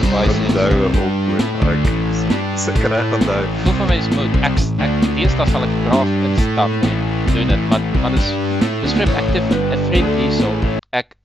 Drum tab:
CC |----------------|----------------|----------------|----------------|
HH |x---x---x---x---|x---x---x---x---|x---x---x---x---|x---x---x---x---|
SD |----o------oo---|----o-------o---|----o-------o---|----o------oo---|
BD |o-o---o-o-----o-|o-------o-------|o-o---o-o-----o-|o-------o-------|

CC |----------------|x---------------|
HH |x---x---x---x---|----x---x---x---|
SD |----o--o---oo-oo|----o-------o---|
BD |o-o---o-o-------|o-o-----o-----o-|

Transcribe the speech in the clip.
kom baie sien. Onthou 'n awkward hug as ek se kry onthou. Hoeveel mense moet ek ek deesdae sal ek braaf instap en doen dit, maar maar dis dis vreemd. Ek het 'n vriend hierso ek